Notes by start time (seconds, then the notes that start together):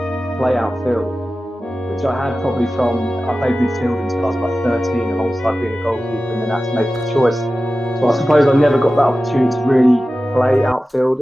Already playing: F#2 A#3 D#4 D#5
0.54 G#3
1.61 F#2 A#3 F#4 C#5
2.16 A#3
2.72 F#4
3.26 G#4 B4
3.79 C#4 F#4 A#4
4.32 F4
4.85 F#4
5.39 B4
5.89 A#2 A#3 F#4 C#5
6.45 A#3
6.96 F4
7.50 F#4 C#5
8.03 C#4
8.55 G#3
9.05 A#3 F#4
10.06 G#2 B3 D#4 D#5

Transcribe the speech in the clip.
to play outfield, which I had probably from I played midfield until I was about 13, alongside being a goalkeeper, and then had to make a choice. So I suppose I never got that opportunity to really play outfield.